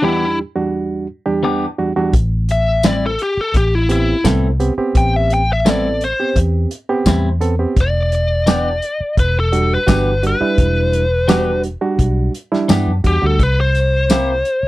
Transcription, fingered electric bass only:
2.13 3.16 A1 medium
3.37 muted fingered electric bass stroke soft
3.54 4.13 A1 medium
4.24 4.69 C2 medium
4.78 muted fingered electric bass stroke soft
4.95 6.12 A1 medium
6.36 6.65 E2 medium
7.06 7.65 E2 medium
7.76 8.79 E1 loud
9.00 muted fingered electric bass stroke soft
9.17 9.76 E1 medium
9.88 10.32 G1 medium
10.41 muted fingered electric bass stroke soft
10.58 11.75 E1 medium
11.98 12.28 B1 medium
12.70 12.86 G2 medium
12.87 13.03 F#2 medium
13.04 13.21 E2 medium
13.23 13.38 D2 medium
13.39 14.42 C2 medium
14.63 muted fingered electric bass stroke soft

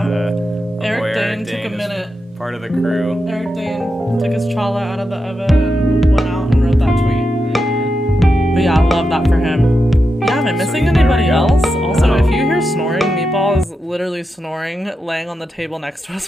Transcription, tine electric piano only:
0.00 2.70 A#2 medium
0.00 2.68 F3 medium
0.00 2.73 C#4 medium
0.07 2.74 G#4 medium
0.07 2.76 C5 medium
0.13 2.77 D#5 medium
2.70 4.07 F3 medium
2.70 4.09 C4 medium
2.77 3.44 G4 medium
2.77 3.46 G#4 medium
2.85 2.89 D5 medium
2.91 3.51 D#5 medium
3.46 3.65 D5 soft
3.46 3.65 A#5 medium
3.66 3.79 C5 soft
3.66 3.79 G#5 medium
3.80 3.99 A#4 medium
3.80 3.99 G5 medium
4.00 4.13 G#4 medium
4.00 4.32 F5 medium
4.06 5.43 A#2 medium
4.06 5.46 A#3 medium
4.14 5.47 G#4 medium
4.18 5.49 B4 medium
4.18 5.51 D5 medium
5.46 5.79 A#2 medium
5.46 5.80 A#3 medium
5.46 5.80 C4 medium
5.51 5.81 C#4 medium
5.51 5.82 D#4 medium
5.51 5.82 G#4 medium
5.81 6.44 A#2 medium
5.81 6.44 A#3 medium
5.81 6.45 C4 medium
5.85 6.46 C#4 medium
5.85 6.47 D#4 medium
5.85 5.94 G4 medium
5.95 6.51 G#4 medium
6.48 7.72 A#2 medium
6.48 7.73 A#3 medium
6.48 7.74 C4 medium
6.53 7.75 C#4 medium
6.53 7.76 D#4 medium
6.53 7.76 G#4 medium
8.19 8.51 F3 medium
8.19 8.52 C4 medium
8.23 8.53 D#4 medium
8.23 8.54 G4 medium
8.23 8.55 G#4 medium
8.53 9.16 F3 medium
8.53 9.17 C4 medium
8.53 9.18 D#4 medium
8.59 9.19 G4 medium
8.59 9.20 G#4 medium
9.22 9.57 F3 medium
9.22 9.58 C4 medium
9.22 9.59 D#4 medium
9.28 9.60 G4 medium
9.28 9.61 G#4 medium
9.56 10.80 A#2 medium
9.56 10.81 A#3 medium
9.56 10.82 D4 medium
9.62 10.83 G#4 medium
9.62 10.84 B4 medium
10.92 11.24 D#3 medium
10.92 11.25 A#3 medium
10.92 11.26 C#4 medium
10.98 11.27 F4 medium
10.98 11.28 F#4 medium
11.26 11.89 D#3 medium
11.26 11.90 A#3 medium
11.26 11.91 C#4 medium
11.32 11.93 G#4 medium
11.32 11.92 F5 medium
11.95 13.18 D#3 medium
11.95 13.19 A#3 medium
11.99 13.20 C#4 medium
11.99 13.21 F4 medium
11.99 13.22 F#4 medium

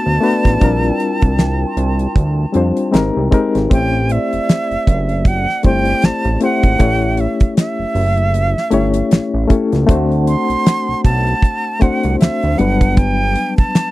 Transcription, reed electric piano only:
0.00 0.16 A3 medium
0.00 0.17 B3 medium
0.00 0.17 D4 medium
0.00 0.18 F#4 medium
0.00 0.18 B4 medium
0.20 0.58 A3 medium
0.20 0.58 B3 medium
0.20 0.58 D4 medium
0.20 0.59 F#4 medium
0.20 0.59 B4 medium
0.60 2.04 G3 medium
0.60 2.04 C4 medium
0.60 2.04 D4 medium
0.60 2.05 F4 medium
0.60 2.05 A#4 loud
2.53 2.93 G3 medium
2.53 2.91 C4 medium
2.53 2.94 D4 medium
2.53 2.94 F4 medium
2.53 2.95 C5 medium
2.91 3.28 G#3 medium
2.91 3.29 C4 medium
2.91 3.29 D#4 medium
2.91 3.30 G4 medium
2.91 3.30 A#4 loud
2.91 3.67 A#5 medium
3.31 3.67 G#3 medium
3.31 3.68 C4 medium
3.31 3.68 D#4 medium
3.31 3.68 G4 medium
3.31 3.69 A#4 medium
3.69 5.13 A3 medium
3.69 5.13 C4 medium
3.69 5.14 E4 medium
3.69 5.14 G4 medium
3.69 5.14 C5 medium
5.63 6.35 A3 medium
5.63 6.35 C4 medium
5.63 6.36 E4 medium
5.63 6.36 G4 medium
5.63 6.36 C5 medium
6.40 6.76 A3 medium
6.40 6.77 C4 medium
6.40 6.77 E4 medium
6.40 6.78 G4 medium
6.40 6.78 C5 medium
6.79 8.22 A3 medium
6.79 8.22 C#4 medium
6.79 8.22 E4 medium
6.79 8.23 G4 medium
6.79 8.23 C#5 medium
8.71 9.43 A3 medium
8.71 9.43 C#4 medium
8.71 9.44 E4 medium
8.71 9.44 G4 medium
8.71 9.45 C#5 loud
9.48 9.85 A3 medium
9.48 9.85 C#4 medium
9.48 9.85 E4 medium
9.48 9.86 G4 medium
9.48 9.86 A4 medium
9.86 11.30 A3 medium
9.86 11.30 C4 medium
9.86 11.31 D4 medium
9.86 11.32 F#4 medium
9.86 11.32 C5 loud
11.80 12.52 A3 medium
11.80 12.53 C4 medium
11.80 12.53 D4 medium
11.80 12.53 F#4 medium
11.80 12.54 C5 medium
12.57 13.92 F#3 medium
12.57 13.92 G3 medium
12.57 13.92 B3 medium
12.57 13.92 D4 medium
12.57 13.92 B4 medium

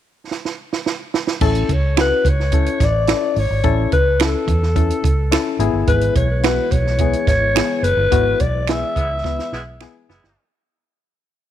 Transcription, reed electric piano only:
1.41 1.72 C#4 medium
1.41 1.72 E4 medium
1.41 1.72 A4 medium
1.97 2.28 C#4 medium
1.97 2.28 E4 medium
1.97 2.28 F#4 medium
2.53 2.84 C#4 medium
2.53 2.84 E4 medium
2.53 2.84 A4 medium
3.08 3.39 C#4 medium
3.08 3.39 E4 medium
3.08 3.39 A4 medium
3.64 3.95 C#4 medium
3.64 3.95 E4 medium
3.64 3.95 A4 medium
4.20 4.51 C#4 medium
4.20 4.51 E4 medium
4.20 4.51 A4 medium
4.75 5.06 C#4 medium
4.75 5.07 E4 medium
4.75 5.07 A4 medium
5.31 5.60 C#4 medium
5.31 5.59 E4 medium
5.31 5.60 A4 medium
5.60 6.27 B3 medium
5.60 6.27 E4 medium
5.60 6.27 G#4 medium
6.43 6.74 B3 medium
6.43 6.75 E4 medium
6.43 6.75 F#4 medium
7.00 7.31 B3 medium
7.00 7.31 E4 medium
7.00 7.31 G#4 medium
7.55 7.87 B3 medium
7.55 7.87 E4 medium
7.55 7.87 G#4 medium
8.12 8.43 B3 medium
8.12 8.43 E4 medium
8.12 8.43 F#4 medium
8.69 9.00 B3 medium
8.69 9.00 E4 medium
8.69 9.00 G#4 medium
9.25 9.56 B3 medium
9.25 9.56 E4 medium
9.25 9.56 B4 medium
9.81 10.12 B3 medium
9.81 10.12 E4 medium
9.81 10.12 G#4 medium

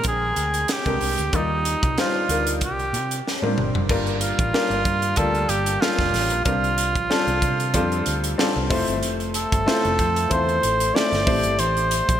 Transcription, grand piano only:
0.00 0.86 G#3 medium
0.00 0.86 C4 medium
0.00 0.86 D4 medium
0.00 0.87 G4 medium
0.00 0.87 A#4 medium
0.00 1.34 C5 loud
0.00 0.41 G5 medium
0.86 1.15 G#3 medium
0.86 1.15 C4 medium
0.86 1.15 D4 medium
0.86 1.15 G4 medium
0.86 1.15 A#4 medium
1.33 1.72 G3 medium
1.33 1.72 D#4 medium
1.33 1.73 F4 medium
1.33 1.73 A#4 medium
1.33 1.72 D5 medium
1.98 2.18 G3 medium
1.98 2.18 D4 medium
1.98 2.18 D#4 medium
1.98 2.18 F4 medium
1.98 2.19 C5 medium
2.30 2.62 G3 medium
2.30 2.62 D4 medium
2.30 2.62 D#4 medium
2.30 2.62 F4 medium
2.30 2.62 A#4 medium
3.42 3.71 G3 medium
3.42 3.71 C4 medium
3.42 3.72 D4 medium
3.42 3.72 F4 medium
3.42 3.72 A#4 medium
3.89 4.29 G3 loud
3.89 4.29 A#3 medium
3.89 4.29 D4 medium
3.89 4.29 F4 medium
3.89 4.29 A#4 loud
4.54 4.93 G3 loud
4.54 4.93 A#3 medium
4.54 4.93 D4 medium
4.54 4.93 F4 medium
4.54 4.93 A#4 loud
5.17 5.57 G3 medium
5.17 5.57 A#3 medium
5.17 5.57 D4 medium
5.17 5.57 F4 medium
5.17 5.57 G4 medium
5.81 6.21 G3 medium
5.81 6.21 A#3 medium
5.81 6.21 D4 medium
5.81 6.21 F4 medium
5.81 6.22 A4 medium
6.45 6.85 G3 medium
6.45 6.85 C4 medium
6.45 6.85 D4 medium
6.45 6.85 F4 medium
6.45 6.85 A#4 medium
7.10 7.49 G3 medium
7.10 7.49 C4 medium
7.10 7.50 D4 medium
7.10 7.50 F4 medium
7.10 7.50 A4 loud
7.74 8.13 G3 medium
7.74 8.14 C4 medium
7.74 8.14 D4 medium
7.74 8.14 F4 medium
7.74 8.14 A4 loud
8.38 8.70 G3 medium
8.38 8.69 C4 medium
8.38 8.71 D4 medium
8.38 8.70 F4 medium
8.38 8.71 A4 medium
8.70 9.48 A3 loud
8.70 9.49 C4 medium
8.70 9.49 E4 medium
8.70 9.49 F4 medium
8.70 9.49 C5 loud
9.66 10.06 A3 loud
9.66 10.06 C4 medium
9.66 10.06 E4 medium
9.66 10.06 F4 medium
9.66 10.07 C5 loud
10.30 10.70 A3 medium
10.30 10.70 C4 medium
10.30 10.70 E4 medium
10.30 10.70 F4 medium
10.30 10.70 C5 loud
10.94 11.24 A3 medium
10.94 11.25 C4 medium
10.94 11.25 E4 medium
10.94 11.27 F4 medium
10.94 11.25 C5 medium
11.26 12.04 A3 medium
11.26 12.05 C4 medium
11.26 12.05 E4 medium
11.26 12.05 G4 medium
11.26 12.05 C5 medium

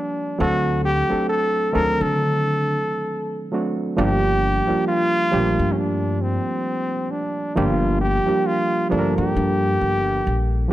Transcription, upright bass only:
0.40 1.01 D2 loud
1.12 muted upright bass stroke soft
1.75 1.97 D2 medium
2.01 2.78 D3 loud
3.98 4.59 G1 loud
4.70 muted upright bass stroke soft
5.33 5.55 A#1 medium
5.59 6.36 G2 loud
7.57 8.18 G1 loud
8.29 muted upright bass stroke soft
8.92 9.14 G1 medium
9.18 9.33 G2 loud
9.36 9.74 G2 loud
9.81 10.19 G1 loud
10.27 10.64 A#1 loud

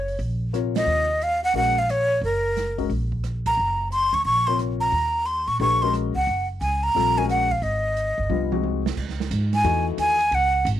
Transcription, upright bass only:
0.00 0.16 F#1 medium
0.19 0.83 A#1 medium
0.86 1.51 D#2 medium
1.54 2.18 A#1 medium
2.21 2.86 F#1 medium
2.90 3.54 A#1 medium
3.57 4.09 F#1 medium
4.13 4.24 D2 medium
4.25 4.89 A#1 medium
4.92 5.44 D#2 medium
5.48 5.59 A#2 medium
5.60 6.12 A#1 medium
6.15 6.26 C#2 medium
6.27 6.59 F#1 medium
6.61 6.92 C#2 medium
6.95 7.59 A#1 medium
7.62 8.14 G#1 medium
8.18 8.29 G1 medium
8.30 8.94 C2 medium
8.97 9.30 C#2 medium
9.31 9.63 G#2 medium
9.64 9.97 E2 medium
9.98 10.31 D#2 medium
10.31 10.65 C#2 medium
10.65 10.79 G#1 loud

